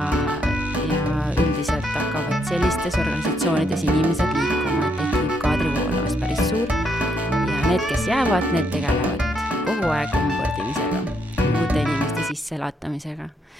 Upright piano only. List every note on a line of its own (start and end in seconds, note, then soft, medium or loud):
0.11 0.34 D4 medium
0.11 0.34 F#4 medium
0.11 0.34 A4 medium
0.74 0.80 D4 medium
0.74 0.80 G4 medium
0.74 0.80 B4 medium
0.90 1.06 D4 medium
0.90 1.06 G4 medium
0.90 1.07 B4 medium
1.37 1.59 D4 medium
1.37 1.59 G4 medium
1.37 1.59 B4 loud
1.99 2.05 C#4 medium
1.99 2.05 E4 medium
1.99 2.05 A4 medium
2.15 2.32 C#4 medium
2.15 2.32 E4 medium
2.15 2.32 A4 medium
2.62 2.84 C#4 medium
2.62 2.84 E4 medium
2.62 2.85 A4 medium
3.25 3.30 D4 medium
3.25 3.31 F#4 medium
3.25 3.31 A4 medium
3.41 3.57 D4 medium
3.41 3.57 F#4 medium
3.41 3.58 B4 medium
3.88 4.10 D4 medium
3.88 4.10 F#4 medium
3.88 4.10 A4 loud
4.51 4.56 D4 medium
4.51 4.56 F#4 medium
4.51 4.56 A4 medium
4.66 4.82 D4 medium
4.66 4.83 F#4 medium
4.66 4.83 A4 medium
5.13 5.35 D4 medium
5.13 5.35 F#4 medium
5.13 5.35 B4 medium
5.75 5.81 D4 medium
5.75 5.81 G4 medium
5.75 5.81 B4 medium
5.91 6.07 D4 medium
5.91 6.08 G4 medium
5.91 6.08 B4 medium
6.23 6.30 F#5 medium
6.31 6.38 E5 medium
6.38 6.60 D4 medium
6.38 6.60 G4 medium
6.38 6.60 B4 medium
6.38 6.67 D5 medium
7.00 7.06 C#4 medium
7.00 7.06 E4 medium
7.00 7.06 A4 medium
7.16 7.33 C#4 medium
7.16 7.33 E4 medium
7.16 7.33 A4 medium
7.63 7.85 C#4 medium
7.63 7.85 E4 medium
7.63 7.85 A4 medium
8.25 8.31 D4 medium
8.25 8.31 F#4 medium
8.25 8.31 A4 loud
8.41 8.58 D4 medium
8.41 8.58 F#4 medium
8.41 8.58 A4 medium
8.88 9.10 D4 medium
8.88 9.10 F#4 medium
8.88 9.11 B4 loud
9.50 9.73 D4 medium
9.50 9.73 F#4 medium
9.50 9.73 A4 medium
10.13 10.35 D4 medium
10.13 10.35 F#4 medium
10.13 10.36 A4 medium
10.76 10.98 D4 medium
10.76 10.98 F#4 medium
10.76 10.98 A4 medium
11.38 11.60 D4 medium
11.38 11.60 F#4 medium
11.38 11.61 B4 loud
12.01 12.23 C#4 medium
12.01 12.23 E4 medium
12.01 12.23 A4 medium